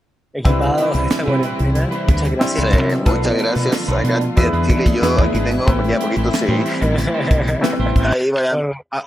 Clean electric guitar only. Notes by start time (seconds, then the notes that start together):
0.45 C4 E4 B4
0.62 muted clean electric guitar stroke
0.78 C4 E4 B4
0.94 C4 E4 B4
1.10 muted clean electric guitar stroke
1.26 C4 E4 B4
1.43 C4 E4 B4
1.59 muted clean electric guitar stroke
1.75 muted clean electric guitar stroke
1.91 C4 E4 B4
2.07 C4 E4 B4
2.24 muted clean electric guitar stroke
2.40 muted clean electric guitar stroke
2.56 C4 E4 B4
2.73 C4 E4 B4
2.90 muted clean electric guitar stroke
3.05 D4 A4 B4
3.22 muted clean electric guitar stroke
3.38 D4 A4 B4
3.55 D4 A4 B4
3.72 muted clean electric guitar stroke
3.88 D4 A4 B4
4.04 D4 A4 B4
4.20 muted clean electric guitar stroke
4.36 muted clean electric guitar stroke
4.53 D4 G#4 B4
4.69 D4 G#4 B4
4.86 muted clean electric guitar stroke
5.02 muted clean electric guitar stroke
5.18 D4 G#4 B4
5.34 D4 G#4 B4
5.51 muted clean electric guitar stroke
5.67 E4 G4 C5
5.84 muted clean electric guitar stroke
6.00 E4 G4 C5
6.16 E4 G4 C5
6.33 muted clean electric guitar stroke
6.49 E4 G4 C5
6.65 E4 G4 C5
6.82 muted clean electric guitar stroke
6.98 muted clean electric guitar stroke
7.14 E4 G4 C5
7.31 E4 G4 C5
7.47 muted clean electric guitar stroke
7.64 muted clean electric guitar stroke
7.80 E4 G4 C5
7.96 E4 G4 C5